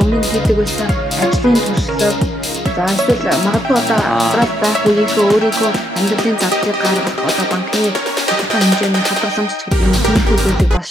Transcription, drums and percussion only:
0.01 kick, closed hi-hat, shekere
0.23 open hi-hat, shekere
0.34 closed hi-hat, shekere
0.45 kick, closed hi-hat, shekere
0.67 open hi-hat, shekere
0.78 closed hi-hat, shekere
0.89 kick, closed hi-hat, shekere
1.11 open hi-hat, shekere
1.22 closed hi-hat, shekere
1.33 kick, closed hi-hat, shekere
1.55 open hi-hat, shekere
1.66 closed hi-hat, shekere
1.77 kick, closed hi-hat, shekere
1.99 open hi-hat, shekere
2.10 closed hi-hat, shekere
2.21 kick, closed hi-hat, shekere
2.43 open hi-hat, shekere
2.54 closed hi-hat, shekere
2.66 kick, snare, closed hi-hat
2.88 open hi-hat, shekere
2.99 closed hi-hat, shekere
3.09 kick, snare, closed hi-hat, shekere
3.32 open hi-hat, shekere
3.43 closed hi-hat, shekere
3.53 kick, snare, closed hi-hat, shekere
3.76 open hi-hat, shekere
3.87 closed hi-hat, shekere
3.98 kick, snare, closed hi-hat, shekere
4.20 open hi-hat, shekere
4.31 closed hi-hat, shekere
4.42 kick, snare, closed hi-hat, shekere
4.64 open hi-hat, shekere
4.74 closed hi-hat, shekere
4.86 kick, snare, closed hi-hat, shekere
5.08 open hi-hat, shekere
5.19 closed hi-hat, shekere
5.30 kick, snare, closed hi-hat, shekere
5.52 open hi-hat, shekere
5.63 closed hi-hat, shekere
5.74 kick, snare, closed hi-hat, shekere
5.96 open hi-hat, shekere
6.07 closed hi-hat, shekere
6.18 kick, snare, closed hi-hat, shekere
6.41 snare, open hi-hat, shekere
6.52 closed hi-hat, shekere
6.63 kick, snare, closed hi-hat, shekere
6.84 snare, open hi-hat, shekere
6.95 closed hi-hat, shekere
7.07 kick, snare, closed hi-hat, shekere
7.28 snare, open hi-hat, shekere
7.40 closed hi-hat, shekere
7.51 kick, snare, closed hi-hat, shekere
7.73 snare, open hi-hat, shekere
7.84 closed hi-hat, shekere
7.95 kick, snare, closed hi-hat
8.06 snare, open hi-hat
8.17 snare, open hi-hat, shekere
8.28 snare, closed hi-hat, shekere
8.39 kick, snare, closed hi-hat, shekere
8.50 snare
8.61 snare, open hi-hat, shekere
8.72 snare, closed hi-hat, shekere
8.83 kick, snare, closed hi-hat, shekere
8.94 snare
9.05 kick, snare, open hi-hat, shekere
9.16 snare, closed hi-hat, shekere
9.71 kick, closed hi-hat, crash, shekere
9.94 open hi-hat, shekere
10.05 closed hi-hat, shekere
10.16 kick, snare, closed hi-hat, shekere
10.37 open hi-hat, shekere
10.49 closed hi-hat, shekere
10.59 kick, closed hi-hat, shekere

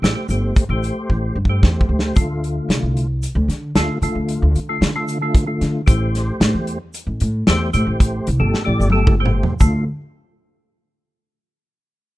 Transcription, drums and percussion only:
0.04 snare, closed hi-hat
0.29 closed hi-hat, shaker
0.56 kick, closed hi-hat, shaker
0.83 closed hi-hat, shaker
1.10 kick
1.45 kick
1.63 kick, snare
1.81 kick
1.99 snare
2.16 kick, closed hi-hat, shaker
2.44 closed hi-hat
2.70 snare, closed hi-hat
2.97 closed hi-hat
3.23 closed hi-hat, shaker
3.50 snare, closed hi-hat
3.75 snare, closed hi-hat
4.02 closed hi-hat, shaker
4.28 closed hi-hat, shaker
4.55 closed hi-hat, shaker
4.82 snare, closed hi-hat
5.08 closed hi-hat, shaker
5.35 kick, closed hi-hat
5.61 snare, closed hi-hat
5.88 kick, closed hi-hat, shaker
6.15 snare, closed hi-hat
6.41 snare, closed hi-hat
6.67 closed hi-hat
6.94 closed hi-hat, shaker
7.20 closed hi-hat
7.47 snare, closed hi-hat
7.74 closed hi-hat, shaker
8.00 kick, closed hi-hat, shaker
8.27 closed hi-hat, shaker
8.54 snare
8.81 shaker
8.90 high tom
9.07 kick, mid tom
9.25 mid tom
9.43 floor tom
9.60 kick, shaker

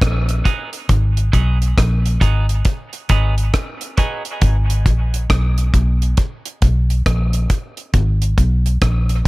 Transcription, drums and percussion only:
0.02 kick, cross-stick, closed hi-hat
0.29 closed hi-hat
0.45 kick, closed hi-hat
0.73 closed hi-hat
0.89 kick, closed hi-hat
1.17 closed hi-hat
1.33 kick, closed hi-hat
1.62 closed hi-hat
1.78 kick, cross-stick, closed hi-hat
2.06 closed hi-hat
2.21 kick, closed hi-hat
2.49 closed hi-hat
2.65 kick, closed hi-hat
2.93 closed hi-hat
3.09 kick, closed hi-hat
3.38 closed hi-hat
3.54 kick, cross-stick, closed hi-hat
3.81 closed hi-hat
3.97 kick, closed hi-hat
4.25 closed hi-hat
4.42 kick, closed hi-hat
4.70 closed hi-hat
4.86 kick, closed hi-hat
5.14 closed hi-hat
5.30 kick, cross-stick, closed hi-hat
5.58 closed hi-hat
5.74 kick, closed hi-hat
6.02 closed hi-hat
6.17 kick, closed hi-hat
6.46 closed hi-hat
6.62 kick, closed hi-hat
6.90 closed hi-hat
7.06 kick, cross-stick, closed hi-hat
7.33 closed hi-hat
7.50 kick, closed hi-hat
7.77 closed hi-hat
7.94 kick, closed hi-hat
8.22 closed hi-hat
8.38 kick, closed hi-hat
8.66 closed hi-hat
8.82 kick, cross-stick, closed hi-hat
9.09 closed hi-hat

